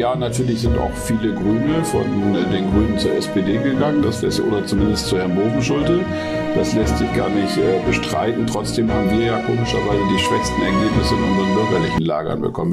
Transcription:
Already playing: trombone section F#3 C#4, string section C#4 F#4 B4 C#5, french horn section D#4, violin section D#5 F#5, reverse cymbal
0.02 viola section A4
0.14 double bass section B1, tuba B1, cello section B2, viola section B4, taiko mid
0.39 double bass section B1, tuba B1, cello section B2
0.64 double bass section G#1, tuba G#1, trombone section D#3 G#3, cello section B3, french horn section B3 D#4, string section B3 D#4 B4 D#5, trumpet section B4, viola section B4 D#5, flute B4, violin section B4 D#5, taiko, impact
0.91 double bass section G#1, tuba G#1, viola section G#4 B4
1.42 double bass section G#1, tuba G#1, cello section D#4, viola section G#4 B4, flute D#5, trumpet section D#5, violin section D#5
1.67 double bass section G#1, tuba G#1, cello section G#4, viola section B4 D#5, flute G#5, trumpet section G#5, violin section G#5
1.95 taiko low
2.19 double bass section G#1, tuba G#1, cello section F#4, viola section B4, violin section F#5, flute F#5, trumpet section F#5
2.46 double bass section G#1, tuba G#1, viola section G#4 B4
2.58 cello section F4, violin section F5, trumpet section F5, flute F5
2.71 double bass section G#1, tuba G#1, cello section D#4, viola section B4 D#5, flute D#5, violin section D#5, trumpet section D#5, taiko
2.97 double bass section G#1, tuba G#1, viola section G#4 B4
3.48 double bass section G#1, tuba G#1, cello section C#4, viola section G#4 B4, flute C#5, trumpet section C#5, violin section C#5
3.74 tuba G#1, double bass section G#1, cello section B3, violin section B4, flute B4, viola section B4 D#5, trumpet section B4
4.00 taiko low
4.25 tuba G#1, double bass section G#1, cello section B3, flute B4, violin section B4, viola section B4, trumpet section B4
4.52 tuba G#1, double bass section G#1, viola section G#4 B4
4.76 double bass section A#1, tuba A#1, trombone section D#3 F#3, string section F#3 A#3 D#4 D#5, cello section A#3, french horn section A#3 D#4, viola section A#4 D#5, flute A#4, violin section A#4 D#5 F#5, trumpet section A#4, taiko
5.03 double bass section A#1, tuba A#1, viola section F#4 A#4
5.29 cello section D#4, violin section D#5, flute D#5, trumpet section D#5
5.55 double bass section A#1, tuba A#1, viola section F#4 A#4
5.68 cello section C#4, violin section C#5, trumpet section C#5, flute C#5
5.79 tuba A#1, double bass section A#1, cello section D#4, viola section A#4 D#5, violin section D#5, flute D#5, trumpet section D#5
6.06 taiko low
6.32 double bass section A#1, tuba A#1, viola section A#4
6.57 double bass section A#1, tuba A#1, viola section F#4 A#4
6.82 double bass section A#1, tuba A#1, cello section F#4, viola section A#4 D#5, violin section F#5, trumpet section F#5, flute F#5, taiko
7.08 tuba A#1, double bass section A#1, viola section F#4 A#4
7.34 cello section F4, trumpet section D#5, flute F5, violin section F5
7.60 tuba A#1, double bass section A#1, viola section F#4 A#4
7.84 double bass section A#1, tuba A#1, cello section D#4, viola section A#4 D#5, violin section D#5, flute D#5, trumpet section D#5
8.11 taiko low
8.36 tuba A#1, double bass section A#1, viola section A#4
8.62 tuba A#1, double bass section A#1, viola section F#4 A#4
8.87 double bass section B1, tuba B1, trombone section D#3 F#3, string section B3 D#4 F#4 D#5, french horn section B3 D#4, cello section F#4, viola section B4 D#5, violin section D#5 F#5, flute F#5, trumpet section F#5, taiko
9.13 double bass section B1, tuba B1, viola section F#4 B4
9.65 double bass section B1, tuba B1, viola section F#4 B4, cello section B4, trumpet section B5, violin section B5, flute B5
9.90 double bass section B1, tuba B1, cello section B4, viola section B4 D#5, trumpet section B5, violin section B5, flute B5
10.18 taiko low
10.42 double bass section B1, tuba B1, viola section B4
10.67 double bass section B1, tuba B1, viola section F#4 B4, cello section C#5, violin section C#6, flute C#6, trumpet section C#6
10.91 double bass section B1, cello section B4, viola section B4 D#5, flute B5, violin section B5, trumpet section B5, taiko
10.96 tuba B1
11.18 double bass section B1, tuba B1, viola section F#4 B4
11.71 double bass section B1, tuba B1, viola section F#4 B4

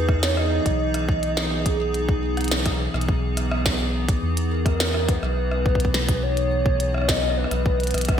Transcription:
Already playing: analog synth bass E2, ambient pad E3 B3 D#4 G#4, soft synth lead B4
0.09 kick, cross-stick
0.23 soft synth lead C#5, snare, closed hi-hat
0.37 soft synth lead D#5, cross-stick
0.66 analog synth bass B1, kick, closed hi-hat
0.80 soft synth lead D#5
0.94 cross-stick, closed hi-hat
1.09 kick
1.23 closed hi-hat
1.37 snare
1.66 soft synth lead G#4, kick, closed hi-hat
1.94 closed hi-hat
2.09 kick
2.37 cross-stick, closed hi-hat
2.41 closed hi-hat
2.44 closed hi-hat
2.48 snare, closed hi-hat
2.66 kick, cross-stick, closed hi-hat
2.94 analog synth bass B1, cross-stick
3.01 closed hi-hat
3.09 kick
3.37 cross-stick, closed hi-hat
3.51 cross-stick
3.66 kick, snare, closed hi-hat
4.09 kick, closed hi-hat
4.23 analog synth bass E2
4.37 closed hi-hat
4.51 soft synth lead A#4
4.66 kick, cross-stick, closed hi-hat
4.80 snare
4.94 cross-stick
5.09 soft synth lead B4, kick, closed hi-hat
5.23 analog synth bass B1, cross-stick
5.51 cross-stick
5.66 kick
5.75 kick
5.80 closed hi-hat
5.85 kick
5.94 snare
6.09 kick, closed hi-hat
6.23 soft synth lead C#5
6.37 closed hi-hat
6.66 kick
6.80 closed hi-hat
6.94 cross-stick
6.98 cross-stick
7.02 cross-stick
7.05 soft synth lead D#5, kick, cross-stick
7.09 cross-stick, snare, closed hi-hat
7.12 cross-stick
7.16 cross-stick
7.19 cross-stick
7.23 cross-stick
7.30 cross-stick
7.37 soft synth lead B4
7.44 cross-stick
7.51 analog synth bass B1, cross-stick, closed hi-hat
7.66 kick
7.80 closed hi-hat
7.84 closed hi-hat
7.87 closed hi-hat
7.91 analog synth bass B1, cross-stick, closed hi-hat
7.94 closed hi-hat
7.98 closed hi-hat
8.01 closed hi-hat
8.05 kick, cross-stick, closed hi-hat
8.09 closed hi-hat

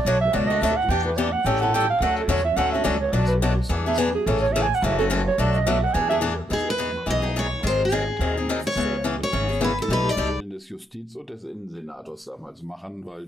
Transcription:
0.05 upright bass B1, steel-string acoustic guitar B2 F#3 A3 D4 F#4, clarinet C#5
0.21 clarinet E5
0.33 upright bass C#2, steel-string acoustic guitar B2 F#3 A3 D4 F#4, clarinet D5
0.47 steel-string acoustic guitar F#4, clarinet D#5
0.51 steel-string acoustic guitar A3 D4
0.62 upright bass D2, steel-string acoustic guitar B2 F#3 A3 D4 F#4, clarinet E5
0.76 clarinet F#5
0.88 upright bass E2, steel-string acoustic guitar E3 B3 D4 G4, clarinet G5
1.05 clarinet B4
1.16 steel-string acoustic guitar E3 B3 D4 G4, clarinet D5
1.32 clarinet F#5
1.44 upright bass A1, steel-string acoustic guitar E3 G3 C#4 E4 A4, clarinet G5
1.61 steel-string acoustic guitar C#4 E4 A4, clarinet F#5
1.74 steel-string acoustic guitar E3 G3 C#4 E4 A4, clarinet G5
1.90 clarinet F5
2.00 upright bass D2, steel-string acoustic guitar D3 F#3 A3 C#4 F#4, clarinet F#5
2.18 clarinet A4
2.28 upright bass E2, steel-string acoustic guitar D3 F#3 A3 C#4 F#4, clarinet C#5
2.44 clarinet E5
2.56 upright bass D2, steel-string acoustic guitar D3 F#3 A3 C#4 F#4, clarinet F#5
2.72 steel-string acoustic guitar A3 C#4 F#4, clarinet E5
2.84 upright bass C#2, steel-string acoustic guitar D3 F#3 A3 C#4 F#4, clarinet D5
3.00 clarinet C#5
3.12 upright bass B1, steel-string acoustic guitar B2 F#3 A3 D4 F#4, clarinet D5
3.28 clarinet B4
3.42 steel-string acoustic guitar B2 F#3 A3 D4 F#4
3.69 upright bass E2, steel-string acoustic guitar E3 B3 D4 G#4
3.86 steel-string acoustic guitar B3 D4 G#4, clarinet E5
3.98 steel-string acoustic guitar E3 B3 D4 G#4, clarinet B4
4.15 clarinet G#4
4.26 upright bass A1, steel-string acoustic guitar C#3 E3 A3 C#4 G#4, clarinet A4
4.41 clarinet C#5
4.52 steel-string acoustic guitar C#3 E3 A3 C#4 G#4, clarinet E5
4.62 clarinet G#5
4.74 clarinet F#5
4.82 upright bass F#1, steel-string acoustic guitar C#3 E3 A3 C#4 F#4, clarinet E5
4.98 steel-string acoustic guitar A3 C#4 F#4, clarinet A4
5.10 steel-string acoustic guitar C#3 E3 A3 C#4 F#4
5.27 clarinet C#5
5.38 upright bass B1, steel-string acoustic guitar B2 F#3 A3 D4 F#4, clarinet D5
5.55 clarinet D#5
5.67 steel-string acoustic guitar B2 F#3 A3 D4 F#4, clarinet E5
5.83 clarinet F#5
5.93 upright bass E2, steel-string acoustic guitar E3 B3 D4 G#4, clarinet G#5
6.09 steel-string acoustic guitar B3 D4 G#4, clarinet E5
6.21 steel-string acoustic guitar E3 B3 D4 G#4
6.50 upright bass E2, steel-string acoustic guitar E3 B3 D#4 G#4
6.70 steel-string acoustic guitar B4
6.78 steel-string acoustic guitar E3 B3 D#4 G#4
7.06 upright bass B1, steel-string acoustic guitar E3 B3 D#4 G#4
7.10 steel-string acoustic guitar D#5
7.22 steel-string acoustic guitar B3 D#4 G#4
7.36 steel-string acoustic guitar E3 B3 D#4 G#4 C#5
7.63 upright bass G#1, steel-string acoustic guitar D#3 F#3 C4 D#4 G#4 C5
7.85 steel-string acoustic guitar G#4
7.92 steel-string acoustic guitar D#3 F#3 C4 D#4 G#4
8.19 upright bass D#2, steel-string acoustic guitar D#3 F#3 C4 D#4 G#4
8.37 steel-string acoustic guitar C4 D#4 G#4
8.49 steel-string acoustic guitar D#3 F#3 C4 D#4 G#4
8.67 steel-string acoustic guitar C#5
8.76 upright bass C#2, steel-string acoustic guitar C#3 E3 B3 C#4 G#4
9.04 steel-string acoustic guitar C#3 E3 B3 C#4 G#4
9.23 steel-string acoustic guitar C#5
9.32 upright bass G#1, steel-string acoustic guitar C#3 E3 B3 C#4 G#4
9.49 steel-string acoustic guitar B3 C#4 G#4
9.61 steel-string acoustic guitar C#3 E3 B3 C#4 G#4 B4
9.82 steel-string acoustic guitar A4
9.88 upright bass B1, steel-string acoustic guitar B2 G3 A3 D#4 G4
9.93 steel-string acoustic guitar B4
10.09 steel-string acoustic guitar D5
10.17 upright bass C2, steel-string acoustic guitar B2 G3 A3 D#4 G4

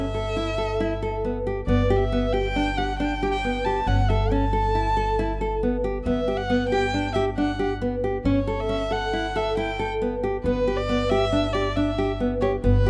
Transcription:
Already playing: upright bass G1, violin E5
0.14 nylon-string guitar A4
0.36 nylon-string guitar E4
0.58 nylon-string guitar A4
0.80 nylon-string guitar E4
1.02 nylon-string guitar A4
1.25 nylon-string guitar B3
1.47 nylon-string guitar G4
1.66 upright bass G1, nylon-string guitar B3, violin D5
1.90 nylon-string guitar G4
1.99 violin E5
2.12 nylon-string guitar B3
2.32 nylon-string guitar G4, violin G5
2.56 nylon-string guitar D4
2.77 nylon-string guitar G4, violin F#5
2.99 nylon-string guitar D4, violin G5
3.23 nylon-string guitar G4
3.31 violin G5
3.44 nylon-string guitar B3
3.65 nylon-string guitar G4, violin A5
3.87 upright bass G1, nylon-string guitar C#4, violin F#5
4.08 nylon-string guitar A4, violin E5
4.32 nylon-string guitar C#4, violin A5
4.53 nylon-string guitar A4
4.75 nylon-string guitar E4
4.97 nylon-string guitar A4
5.19 nylon-string guitar E4
5.41 nylon-string guitar A4
5.63 nylon-string guitar B3
5.84 nylon-string guitar G4
6.04 upright bass G1, nylon-string guitar B3, violin E5
6.28 nylon-string guitar G4
6.37 violin F#5
6.50 nylon-string guitar B3
6.69 nylon-string guitar G4, violin G5
6.94 nylon-string guitar D4
7.13 nylon-string guitar G4, violin E5
7.37 nylon-string guitar D4, violin F#5
7.59 nylon-string guitar G4
7.81 nylon-string guitar B3
8.04 nylon-string guitar G4
8.25 upright bass G1, nylon-string guitar C#4, violin C#5
8.47 nylon-string guitar A4
8.60 violin E5
8.69 nylon-string guitar C#4
8.91 nylon-string guitar A4, violin F#5
9.13 nylon-string guitar E4
9.36 nylon-string guitar A4, violin E5
9.57 nylon-string guitar E4, violin G5
9.79 nylon-string guitar A4
10.02 nylon-string guitar B3
10.23 nylon-string guitar G4
10.44 upright bass G1, nylon-string guitar B3, violin B4
10.68 nylon-string guitar G4
10.77 violin D5
10.89 nylon-string guitar B3
11.10 nylon-string guitar G4, violin E5
11.32 nylon-string guitar D4
11.53 nylon-string guitar G4, violin D5
11.76 nylon-string guitar D4, violin E5
11.98 nylon-string guitar G4
12.20 nylon-string guitar B3
12.41 nylon-string guitar G4, violin C#5
12.64 upright bass G1, nylon-string guitar B3, violin B4

